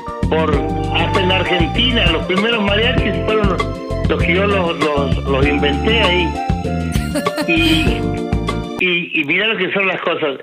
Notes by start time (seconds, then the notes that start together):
Already playing: A#3 D4 F4 A#4 A#5
0.07 F4 A#4 D5, muted fingered electric bass stroke, closed hi-hat
0.22 F2, muted clean electric guitar stroke, kick, closed hi-hat, low conga
0.37 muted clean electric guitar stroke, closed hi-hat, high conga
0.52 G1 D4 E4 G4 A#4 D5 E5 G5 D6, kick, closed hi-hat
0.68 muted clean electric guitar stroke, closed hi-hat, muted conga, high conga
0.83 muted clean electric guitar stroke, closed hi-hat
0.99 G4 A#4 G5 A5, closed hi-hat, high conga
1.14 G4 A#4 E5, cross-stick, closed hi-hat, muted conga
1.29 muted clean electric guitar stroke, closed hi-hat, muted conga
1.44 G4 A#4 E5 G5, muted fingered electric bass stroke, closed hi-hat
1.59 A#1, muted clean electric guitar stroke, kick, closed hi-hat
1.74 A1 G4 A#4 E5, closed hi-hat, high conga, low conga
1.90 muted clean electric guitar stroke, closed hi-hat, muted conga
2.06 G1 G4 A#4 G5, kick, closed hi-hat
2.20 C5, muted clean electric guitar stroke, closed hi-hat, high conga
2.36 muted clean electric guitar stroke, cross-stick, closed hi-hat, muted conga
2.52 G4 A#4 E5, closed hi-hat, muted conga
2.67 E1 E5, muted clean electric guitar stroke, closed hi-hat, low conga
2.82 muted clean electric guitar stroke, closed hi-hat, high conga
2.96 F1 C4 E4 G4 A4 C5 E5 C6, kick, closed hi-hat
3.13 muted clean electric guitar stroke, closed hi-hat, high conga
3.28 muted clean electric guitar stroke, closed hi-hat
3.43 G1 A4 C5 F5, kick, closed hi-hat, high conga
3.58 A4 C5 E5, cross-stick, closed hi-hat, muted conga
3.74 muted clean electric guitar stroke, closed hi-hat, muted conga
3.89 F1 A4 C5 E5, closed hi-hat
4.04 F2, kick, cross-stick, closed hi-hat
4.19 A4 C5 E5, kick, closed hi-hat, muted conga, high conga, low conga
4.34 muted clean electric guitar stroke, closed hi-hat
4.50 A4 C5 D5 F5 D6, closed hi-hat, high conga
4.65 muted clean electric guitar stroke, closed hi-hat, high conga
4.80 muted clean electric guitar stroke, cross-stick, closed hi-hat, muted conga
4.95 E2 A4 C5 E5, closed hi-hat, muted conga
5.11 C#2, muted clean electric guitar stroke, kick, closed hi-hat, low conga
5.25 muted clean electric guitar stroke, closed hi-hat, high conga
5.40 D2 C4 D4 F4 A4 C5 F5 G5 E6, kick, closed hi-hat, muted conga
5.45 A4
5.56 muted clean electric guitar stroke, closed hi-hat, muted conga, high conga
5.72 muted clean electric guitar stroke, closed hi-hat
5.87 A4 C5 G5 A5, closed hi-hat, high conga
6.02 A4 C5 F5, cross-stick, closed hi-hat
6.19 muted clean electric guitar stroke, closed hi-hat, muted conga
6.33 A4 C5 F5 G5, muted fingered electric bass stroke, closed hi-hat
6.49 F2, muted clean electric guitar stroke, kick, cross-stick, closed hi-hat
6.64 E2 A4 C5 F5, closed hi-hat, high conga, low conga
6.80 closed hi-hat, muted conga
6.94 D2 F5 F6, muted clean electric guitar stroke, kick, closed hi-hat
7.10 D5, muted clean electric guitar stroke, closed hi-hat, high conga
7.25 muted clean electric guitar stroke, cross-stick, closed hi-hat, muted conga
7.41 A4 C5 F5, closed hi-hat, muted conga
7.56 F#1 F5, muted clean electric guitar stroke, closed hi-hat, low conga
7.71 muted clean electric guitar stroke, closed hi-hat, high conga
7.85 G1 A#3 D4 F4 G4 A4 A#4 D5 F5 D6, kick, closed hi-hat
8.02 closed hi-hat, high conga
8.17 muted clean electric guitar stroke, closed hi-hat
8.32 A1 G4 A#4 G5, kick, closed hi-hat, high conga
8.47 G4 A#4 F5, cross-stick, closed hi-hat
8.62 muted clean electric guitar stroke, closed hi-hat, muted conga